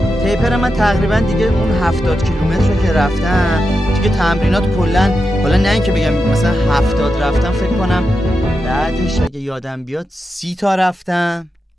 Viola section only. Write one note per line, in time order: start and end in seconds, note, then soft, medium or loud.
0.00 0.09 G3 medium
0.00 5.47 G4 medium
0.20 0.28 E3 medium
0.38 0.56 G3 medium
0.57 0.65 F#3 medium
0.75 0.83 G3 soft
0.93 1.11 G3 medium
1.12 1.19 F#3 medium
1.49 1.66 G3 medium
1.68 1.75 F#3 medium
1.86 1.93 G3 medium
2.04 2.21 G3 medium
2.41 2.48 G3 medium
2.58 2.75 B3 medium
2.77 2.84 A3 soft
2.95 3.02 B3 medium
3.13 3.21 G3 medium
3.32 3.49 B3 medium
3.50 3.57 A3 soft
3.69 3.76 B3 medium
3.86 4.04 B3 medium
4.05 4.13 A3 medium
4.42 4.59 B3 medium
4.61 4.68 A3 medium
4.79 4.86 B3 medium
4.97 5.14 B3 medium
5.35 5.42 B3 medium
5.52 5.69 B3 medium
5.52 8.40 E4 medium
5.70 5.77 A3 medium
5.88 5.95 B3 medium
6.07 6.14 A3 medium
6.24 6.41 B3 medium
6.43 6.50 A3 medium
6.62 6.69 B3 medium
6.81 6.97 B3 medium
6.98 7.06 A3 medium
7.34 7.51 B3 medium
7.53 7.61 A3 medium
7.71 7.78 B3 medium
7.89 8.06 B3 medium
8.25 8.32 B3 medium
8.43 8.60 B3 medium
8.43 9.27 G4 medium
8.62 8.70 A3 medium
8.80 8.87 B3 medium
8.99 9.06 G3 medium
9.17 9.27 B3 medium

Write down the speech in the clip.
تیپر من تقریبا دیگه اون هفتاد کیلومتر رو که رفتم دیگه تمرینات کلا حالا نه اینکه بگم مثلا هفتاد رفتم فکر کنم بعدش اگه یادم بیاد سی تا رفتم.